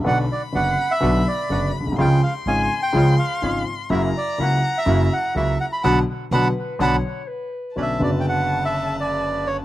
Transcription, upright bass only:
X:1
M:4/4
L:1/16
Q:1/4=125
K:Bm
V:1 name="Upright bass" clef=bass
B,,,3/2 z2 z/2 F,,,3/2 z2 z/2 B,,,3/2 z2 z/2 F,,,3/2 z ^A,,,/2 B,,,/2 =C,,/2 | C,,3/2 z2 z/2 ^G,,,3/2 z2 z/2 C,,3/2 z2 z/2 G,,,3/2 z2 z/2 | F,,,3/2 z2 z/2 C,,3/2 z2 z/2 F,,,3/2 z2 z/2 C,,3/2 z2 z/2 | B,,,3/2 z2 z/2 B,,,3/2 z2 z/2 B,,,3/2 z6 z/2 |
B,,,3/2 z/2 F,,,12- F,,,3/2 z/2 |]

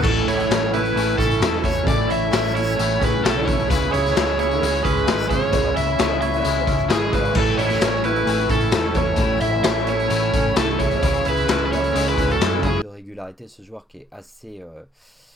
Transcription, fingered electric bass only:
X:1
M:4/4
L:1/8
Q:1/4=131
K:A
V:1 name="Fingered electric bass" clef=bass
A,,, A,,, A,,,2 A,,, A,,, E,,,2 | A,,, A,,, A,,,2 A,,, A,,, B,,,2 | C,, C,, C,,2 C,, C,, G,,,2 | C,, C,, C,,2 C,, C,, G,,,2 |
A,,, A,,, A,,,2 A,,, A,,, E,,,2 | A,,, A,,, A,,,2 A,,, A,,, =C,,2 | C,, C,, C,,2 C,, C,, F,,2 |]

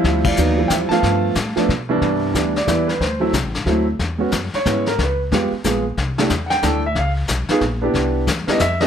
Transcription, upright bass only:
X:1
M:3/4
L:1/8
Q:"Swing" 1/4=182
K:C
V:1 name="Upright bass" clef=bass
D,,2 _E,,2 =E,, z | G,,2 A,, z B,,2 | G,,2 D,,2 E,,2 | D,,2 (3C,, A,,, ^F,,, D,,2 |
E,,2 ^F,, z ^G,,2 | _D,,2 F,, z _B,,,2 | C,,2 E,,2 D,,2 | _D,,2 _C,, z _B,,,2 |
C,,2 E,, z F,,2 |]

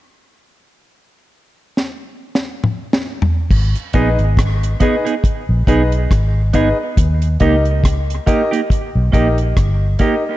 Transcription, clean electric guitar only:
X:1
M:4/4
L:1/16
Q:"Swing 16ths" 1/4=69
K:G#m
V:1 name="Clean electric guitar"
z16 | z2 [B,DG] z3 [B,DG] [B,DG] z2 [B,DG] z3 [B,DG] z | z2 [A,D=G] z3 [A,DG] [A,DG] z2 [A,DG] z3 [A,DG] z |]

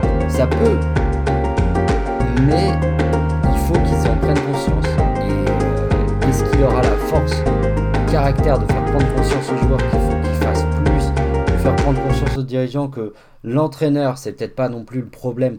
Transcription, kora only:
X:1
M:4/4
L:1/16
Q:"Swing 16ths" 1/4=97
K:Ab
V:1 name="Kora"
z d c z B2 z3 B z G B z d z | z d c z B2 z3 B z G z B z c | z c B z A2 z3 A z G A z c z | z c B z A2 z3 A z G z B z c |
z d c z B2 z3 B z G B z d z |]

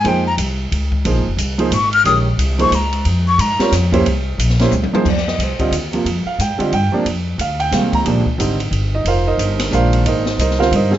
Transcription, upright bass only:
X:1
M:3/4
L:1/8
Q:"Swing" 1/4=180
K:Bbdor
V:1 name="Upright bass" clef=bass
F,,2 C,,2 D,,2 | (3B,,, A,,, F,,, C,,2 A,,,2 | B,,,2 C,,2 D,,2 | F,,2 A,, z F,,2 |
C,,2 B,,,2 D,, z | [K:Fdor] F,,2 C,, z E,,2 | F,, z A,, z G,, z | F,,2 D,,2 C,, z |
B,,, z A,,,2 G,,,2 | F,,,2 G,,,2 B,,,2 | A,,,2 C,,2 G,,2 |]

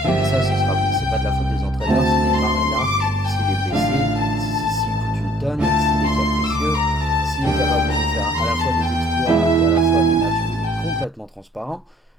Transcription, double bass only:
X:1
M:4/4
L:1/8
Q:1/4=131
K:Dm
V:1 name="Double bass" clef=bass
G,,,4 C,,4 | D,,4 G,,,4 | A,,,4 A,,,4 | D,,4 D,,4 |
D,,4 E,,4 | E,,4 A,,,4 |]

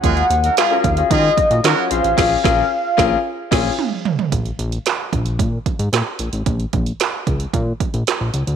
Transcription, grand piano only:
X:1
M:4/4
L:1/16
Q:1/4=112
K:Bbm
V:1 name="Grand piano"
z4 z [DFGB] z [DFGA]2 z2 [GB] [DFGd]2 [DFAc]2 | [DFA]2 [DFAB]2 z2 [DFAB]2 z2 [DFA]2 z4 | z16 | z16 |]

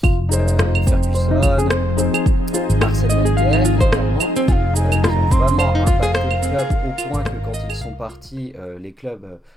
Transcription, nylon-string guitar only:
X:1
M:4/4
L:1/16
Q:"Swing 16ths" 1/4=108
K:Fm
V:1 name="Nylon-string guitar"
F z3 F2 C2 c E F A c2 C A | z2 F z3 e A f2 F c C z2 C | F z3 F2 C2 c E F A c2 C A | z2 F z3 e A f z F F c C z f |]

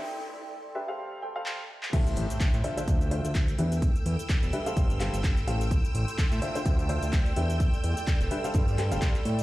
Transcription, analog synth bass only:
X:1
M:4/4
L:1/16
Q:"Swing 16ths" 1/4=127
K:Am
V:1 name="Analog synth bass" clef=bass
z16 | z2 A,,, z2 A,, z2 D,,3 D,,3 E,,2- | E,, z E,, z2 E,,, z2 G,,,3 G,,,3 A,,,2- | A,,, z A,,, z2 A,, z2 D,,3 D,,3 E,,2- |
E,, z E,, z2 E,,, z2 G,,3 F,,, z2 A,,2 |]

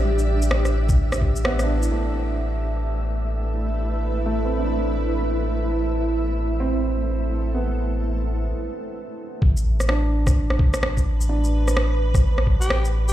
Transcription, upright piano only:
X:1
M:4/4
L:1/16
Q:"Swing 16ths" 1/4=128
K:C
V:1 name="Upright piano"
G,4- G, z6 z B, D E2 | A,4- A, z8 z3 | z4 A, C D4- D z4 z | z8 C4- C z3 |
B,4- B, z8 z3 | z4 D4- D z6 z | D4- D z8 z3 |]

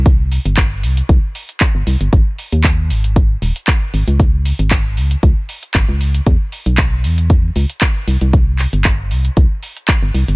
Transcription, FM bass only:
X:1
M:4/4
L:1/16
Q:"Swing 16ths" 1/4=116
K:Cphr
V:1 name="FM bass" clef=bass
C,,3 G,,,3 C,, z C,, z4 G,,, C,, G,,, | A,,, z2 E,,3 A,,,4 E,,, z3 A,,, D,,- | D,,3 A,,,3 D,, z D,, z3 A,,, D,,3 | =E,, z2 =B,,,3 E,,4 D,, z3 C,, C,,- |
C,,3 G,,,3 C,, z C,, z4 G,,, C,, G,,, |]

